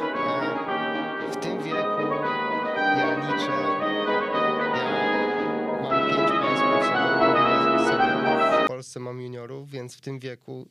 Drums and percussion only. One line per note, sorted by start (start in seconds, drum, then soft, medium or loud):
0.15 concert bass drum medium
0.15 snare medium
0.41 snare medium
0.54 snare medium
0.67 concert bass drum medium
0.94 snare medium
1.20 concert bass drum medium
1.20 snare medium
1.59 snare medium
1.72 concert bass drum medium
1.72 crash soft
1.99 snare medium
2.25 concert bass drum medium
2.25 snare medium
2.51 snare medium
2.64 snare medium
2.77 concert bass drum medium
3.04 snare medium
3.29 concert bass drum medium
3.29 snare medium
3.69 snare medium
3.82 concert bass drum medium
3.82 crash soft
4.08 snare medium
4.34 concert bass drum medium
4.34 snare medium
4.60 snare medium
4.73 snare medium
4.86 concert bass drum medium
4.86 snare medium
5.38 concert bass drum medium
5.38 snare medium
5.90 concert bass drum medium
5.90 crash medium
6.16 snare medium
6.42 concert bass drum medium
6.42 snare medium
6.69 snare medium
6.82 snare medium
6.95 concert bass drum medium
7.21 snare medium
7.48 concert bass drum medium
7.48 snare medium
7.87 snare medium
8.00 concert bass drum medium
8.00 crash soft
8.25 snare medium
8.51 concert bass drum medium
8.51 snare medium